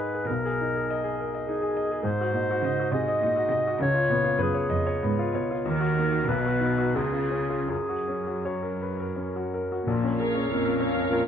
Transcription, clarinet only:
Already playing: B4
0.27 A#4
1.46 G#4
2.04 C5
2.92 D#5
3.82 C#5
4.42 G#4
5.67 A#4
6.29 B4
6.96 G#4
7.70 G#4
8.46 F#4
9.88 F4
10.20 G#4
10.52 A#4

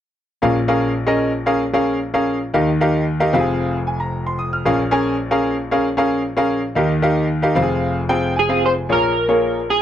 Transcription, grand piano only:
0.42 A#1 A#2 C#4 G#4 A#4 F5
0.68 C#4 G#4 A#4 F5
1.06 C#4 G#4 A#4 D#5
1.46 C#4 G#4 A#4 F5
1.73 C#4 G#4 A#4 F5
2.14 C#4 G#4 A#4 F5
2.54 D#2 D#3 D#4 G4 A#4 F5
2.81 D#4 G4 A#4 F5
3.20 D#4 G4 A#4 F5
3.33 F1 F2 C4 F4 G4 F5
3.40 G#4
3.87 G#5
4.00 A#5
4.27 C6
4.39 D#6
4.53 F6
4.65 A#1 A#2 C#4 G#4 A#4 F5
4.91 C#4 G#4 A#4 G#5
5.31 C#4 G#4 A#4 F5
5.71 C#4 G#4 A#4 F5
5.97 C#4 G#4 A#4 F5
6.37 C#4 G#4 A#4 F5
6.75 D#2 D#3 D#4 G4 A#4 F5
7.02 D#4 G4 A#4 F5
7.42 D#4 G4 A#4 F5
7.55 F1 F2 C4 F4 G4 F5
7.62 G#4
8.09 C4 F4 G#4 G5
8.36 G#5
8.49 C4 F4 G#4 F5
8.89 A#1 A#2 A#3 F4 G#4 C#5
9.28 A#3 F4 G#4 C#5

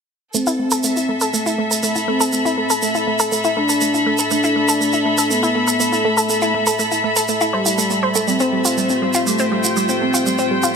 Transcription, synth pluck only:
0.34 A3
0.47 E4
0.59 A3
0.72 A4
0.84 A3
0.96 E4
1.09 A3
1.21 A4
1.33 A3
1.46 E4
1.58 A3
1.71 A4
1.83 A3
1.96 E4
2.08 A3
2.20 A4
2.33 A3
2.45 E4
2.57 A3
2.70 A4
2.82 A3
2.95 E4
3.07 A3
3.20 A4
3.32 A3
3.44 E4
3.57 A3
3.69 A4
3.81 A3
3.94 E4
4.06 A3
4.19 A4
4.31 A3
4.44 E4
4.56 A3
4.68 A4
4.81 A3
4.93 E4
5.05 A3
5.18 A4
5.30 A3
5.43 E4
5.55 A3
5.68 A4
5.80 A3
5.92 E4
6.05 A3
6.17 A4
6.29 A3
6.42 E4
6.54 A3
6.67 A4
6.79 A3
6.92 E4
7.04 A3
7.16 A4
7.29 A3
7.41 E4
7.53 C5
7.66 E4
7.78 A3
7.91 A3
8.03 C5
8.15 A3
8.28 G3
8.40 C4
8.52 G3
8.65 F4
8.77 G3
8.90 C4
9.02 G3
9.15 F4
9.27 G3
9.39 C4
9.52 G3
9.64 F4
9.76 G3
9.89 C4
10.01 A3
10.14 F4
10.26 G3
10.39 C4
10.51 G3
10.63 F4

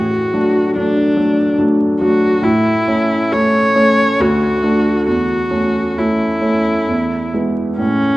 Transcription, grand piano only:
Already playing: A2
0.33 F#3 A3 D4
0.75 F#3 A3 D4
1.17 F#3 A3 D4
1.59 F#3 A3 D4
2.01 F#3 A3 D4
2.42 A2
2.88 A3 C#4
3.34 A3 C#4
3.75 A3 C#4
4.20 D2
4.63 A3 D4
5.07 E2
5.50 A3 C#4
5.98 A3 C#4
6.42 A3 C#4
6.88 E2
7.34 G#3 B3 E4
7.77 A2

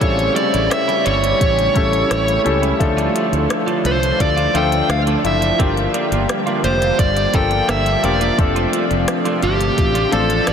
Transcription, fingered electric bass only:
0.01 A1
0.54 A1
1.06 G1
1.41 A1
1.76 A1
2.11 A1
2.46 C#2
2.80 D2
3.32 D2
3.85 C2
4.20 D2
4.54 D2
4.89 D2
5.24 F#1
5.59 G1
6.12 G1
6.64 F1
6.99 G1
7.34 G1
7.68 G1
8.03 E1
8.39 F1
8.91 F1
9.43 G1
9.78 A1
10.13 A1
10.48 A1

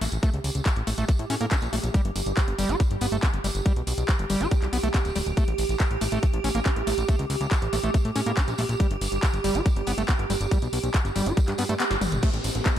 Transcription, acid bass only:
0.01 A3
0.23 A3
0.87 A3
0.98 A3
1.09 A3
1.30 C#4
1.41 A#3
1.51 C#4
1.73 A3
1.94 G3
2.59 G3
2.69 G4
2.80 G3
3.01 B3
3.12 A3
3.23 B3
3.44 G3
3.66 G3
4.30 G3
4.41 G4
4.51 G3
4.73 B3
4.83 A3
4.94 B3
5.16 G3
5.37 A3
6.01 A3
6.12 A3
6.23 A3
6.44 C#4
6.55 A#3
6.66 C#4
6.87 A3
7.09 A3
7.73 A3
7.84 A3
8.16 C#4
8.26 A#3
8.37 C#4
8.59 A3
8.80 G3
9.44 G3
9.55 G4
9.66 G3
9.87 B3
9.98 A3
10.09 B3
10.30 G3
10.51 G3
11.16 G3
11.26 G4
11.37 G3
11.59 B3
11.69 A3
11.80 B3
12.01 G3
12.23 A3

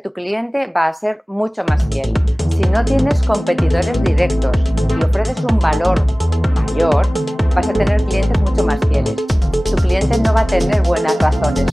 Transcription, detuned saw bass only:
1.68 A1
2.04 A1
2.39 E2
2.75 A1
3.11 C2
3.58 E2
3.94 A1
4.30 A1
4.66 A1
5.01 A1
5.49 A1
5.85 A1
6.20 E2
6.56 A1
6.92 C2
7.39 E2
7.75 A1
8.11 A1
8.47 A1
8.82 A2
9.30 F1
9.66 F1
10.01 C2
10.37 F1
10.73 A1
11.20 C2
11.56 F1

